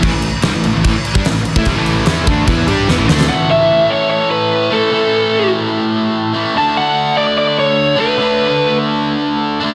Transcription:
<<
  \new Staff \with { instrumentName = "Lead electric guitar" } { \time 4/4 \key d \major \tempo 4 = 147 r1 | r1 | fis''8 e''4 cis''8 cis''8 b'4 a'8~ | a'4. r2 r8 |
a''8 fis''4 d''8 d''8 cis''4 b'8~ | b'4. r2 r8 | }
  \new Staff \with { instrumentName = "Distorted electric guitar" } { \clef bass \time 4/4 \key d \major <a, e>16 <a, e>8 r16 <c g>16 <a, e>16 <a, e>16 <a, e>16 <a, e>16 r8 <g d'>16 <a, e>8 r16 <a e'>16 | <c g>16 <a, e a>8. <e b e'>8 <d a d'>8 <e b e'>8 <g d' g'>8 <e b>16 <a, e>16 <d a d'>8 | <a, e a>2.~ <a, e a>8 <a, e a>8 | <a, e a>2.~ <a, e a>8 <a, e a>8 |
<d a d'>2.~ <d a d'>8 <d a d'>8 | <d a d'>2.~ <d a d'>8 <d a d'>8 | }
  \new Staff \with { instrumentName = "Distorted electric guitar" } { \clef bass \time 4/4 \key d \major <a, e>16 <a, e>8 r16 <c g>16 <a, e>16 <a, e>16 <a, e>16 <a, e>16 r8 <g d'>16 <a, e>8 r16 <a e'>16 | <c g>16 <a, e a>8. <e b e'>8 <d a d'>8 <e b e'>8 <g d' g'>8 <e b>16 <a, e>16 <d a d'>8 | r1 | r1 |
r1 | r1 | }
  \new Staff \with { instrumentName = "Overdriven electric guitar" } { \clef bass \time 4/4 \key d \major <a, e>16 <a, e>8 r16 <c g>16 <a, e>16 <a, e>16 <a, e>16 <a, e>16 r8 <g d'>16 <a, e>8 r16 <a e'>16 | <c g>16 <a, e a>8. <e b e'>8 <d a d'>8 <e b e'>8 <g d' g'>8 <e b>16 <a, e>16 <d a d'>8 | r1 | r1 |
r1 | r1 | }
  \new Staff \with { instrumentName = "Picked electric bass" } { \clef bass \time 4/4 \key d \major a,,16 a,,8 r16 c,16 a,,16 a,,16 a,,16 a,,16 r8 g,16 a,,8 r16 a,16 | c,16 a,,8. e,8 d,8 e,8 g,8 e,16 a,,16 d,8 | r1 | r1 |
r1 | r1 | }
  \new DrumStaff \with { instrumentName = "Drums" } \drummode { \time 4/4 <cymc bd>8 cymc8 <cymc sn>8 cymc8 <cymc bd>8 cymc16 bd16 <cymc sn>16 sn16 cymc16 bd16 | <cymc bd>8 cymc8 <cymc sn>8 <cymc bd>8 <cymc bd>8 cymc8 sn8 sn16 sn16 | r4 r4 r4 r4 | r4 r4 r4 r4 |
r4 r4 r4 r4 | r4 r4 r4 r4 | }
>>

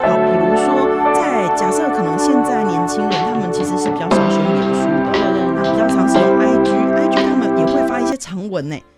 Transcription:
<<
  \new Staff \with { instrumentName = "Analog synth pad" } { \time 4/4 \key c \lydian \tempo 4 = 59 <d d' fis' a'>1 | <c c' e' g'>1 | }
  \new Staff \with { instrumentName = "Grand piano" } { \time 4/4 \key c \lydian e''4 d''4. r4. | <g e' c''>2 <g e' c''>2 | }
  \new Staff \with { instrumentName = "Grand piano" } { \clef bass \time 4/4 \key c \lydian <d fis a>1 | g,4. r2 r8 | }
  \new Staff \with { instrumentName = "Sub bass" } { \clef bass \time 4/4 \key c \lydian d,,8. fis,,8. d,,4 e,,4 g,,8 | c,4. c,4 g,,4 fis,,8 | }
  \new DrumStaff \with { instrumentName = "Drums" } \drummode { \time 4/4 r4 r4 r4 sn16 tommh16 toml16 tomfh16 | <cymc bd>8 hh8 <hh ss>8 hh16 bd16 hh8 <hh bd>8 <hh ss>8 hh8 | }
>>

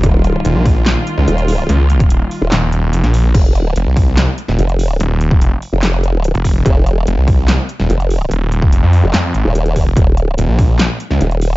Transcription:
<<
  \new Staff \with { instrumentName = "String section" } { \clef bass \time 4/4 \key ees \mixolydian \tempo 4 = 145 <ees g bes f'>1~ | <ees g bes f'>1 | r1 | r1 |
r1 | r1 | r1 | }
  \new Staff \with { instrumentName = "Detuned saw bass" } { \clef bass \time 4/4 \key ees \mixolydian r4 ees,,16 bes,,4 r8 des,16 r4 | des,4 ees,,16 r8. ees,,4 f,,16 bes,,8. | r4 f,,16 c,4 r8 ees,,16 r4 | ees,,4 f,,16 r2 f,,8. |
r4 f,,16 c,4 r8 ees,,16 r4 | ees,,4 f,,16 f,8 r16 f,8 aes,,16 r4 f,,16 | r4 ees,,16 bes,,4 r8 des,16 r4 | }
  \new Staff \with { instrumentName = "Wobble bass" } { \clef bass \time 4/4 \key ees \mixolydian ees,,4 r2 ees,,4 | r4. r16 ees,,16 r2 | f,,4 r2 f,,4 | r4. r16 f,,4. r8. |
f,,4 r2 f,,4 | r4. r16 f,,16 r8. ees,,4 r16 | ees,,4 r2 ees,,4 | }
  \new DrumStaff \with { instrumentName = "Drums" } \drummode { \time 4/4 <hh bd>8 hh8 hh8 <hho bd>8 <hc hh sn>8 hh8 hh16 hh16 hho8 | hh8 hh16 <hh bd>16 hh8 hho8 <hc hh sn>8 hh8 hh16 <hh sn>16 hho8 | <cymc hh bd>8 hh8 hh8 <hho bd>8 <hc hh sn>8 hh16 sn16 hh16 hh16 hho8 | hh8 hh16 bd16 hh8 hho8 <hc hh sn>8 hh8 hh16 hh16 <hho bd>8 |
<hh bd>8 hh8 hh8 <hho bd>8 <hc hh sn>8 hh16 sn16 hh16 hh16 hho8 | hh8 hh16 bd16 hh8 hho8 <hc hh sn>8 hh8 hh16 hh16 <hho bd>8 | <hh bd>8 hh8 hh8 <hho bd>8 <hc hh sn>8 hh16 sn16 hh16 hh16 hho8 | }
>>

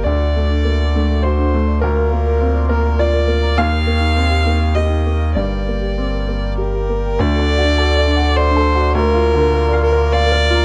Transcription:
<<
  \new Staff \with { instrumentName = "Violin" } { \time 3/4 \key d \phrygian \tempo 4 = 102 d''2 c''4 | bes'4. bes'8 d''4 | f''2 ees''4 | d''2 bes'4 |
d''2 c''4 | bes'4. bes'8 d''4 | }
  \new Staff \with { instrumentName = "Marimba" } { \time 3/4 \key d \phrygian d'16 a'16 a'16 d'16 a'16 fis'16 d'16 a'16 r16 d'16 r16 d''16 | bes'16 f''16 f''16 bes'16 f''16 d''16 bes'16 f''16 f''16 bes'16 r16 bes''16 | ees'16 bes'16 bes'16 ees'16 bes'16 g'16 ees'16 bes'16 bes'16 ees'16 r16 ees''16 | g'16 r16 d''16 g'16 d''16 bes'16 g'16 d''16 d''16 g'16 r16 g''16 |
d'16 a'16 a'16 d'16 a'16 fis'16 d'16 a'16 a'16 d'16 r16 d''16 | bes'16 f''16 f''16 bes'16 f''16 d''16 bes'16 f''16 f''16 bes'16 r16 bes''16 | }
  \new Staff \with { instrumentName = "Harmonium" } { \time 3/4 \key d \phrygian << { d''2.~ | d''2. | ees''2. | d''2. |
d''2.~ | d''2. | } \\ { fis'2. | f'2. | g'2.~ | g'2. |
fis'2. | f'2. | } >> }
  \new Staff \with { instrumentName = "Harmonium" } { \time 3/4 \key d \phrygian a2. | bes2.~ | bes2.~ | bes2. |
a2. | bes2. | }
  \new Staff \with { instrumentName = "Upright piano" } { \time 3/4 \key d \phrygian << { d''2 c''4 | bes'4. bes'8 d''4 | f''2 ees''4 | d''2 r4 |
r2. | r2. | } \\ { d,8 a8 bes8 a8 fis'8 a8 | d,8 bes8 c'8 bes8 f'8 bes8 | ees,8 bes8 c'8 bes8 g'8 bes8 | g,8 bes8 c'8 bes8 g'8 bes8 |
\tuplet 3/2 { d,8 d'8 fis'8 a'8 d''8 fis''8 d''8 a'8 fis'8 } | \tuplet 3/2 { d,8 f'8 d8 bes'8 f''8 bes'8 f''8 bes'8 f'8 } | } >> }
  \new Staff \with { instrumentName = "Sub bass" } { \clef bass \time 3/4 \key d \phrygian d,2.~ | d,2. | ees,2. | g,,2. |
d,2.~ | d,2. | }
>>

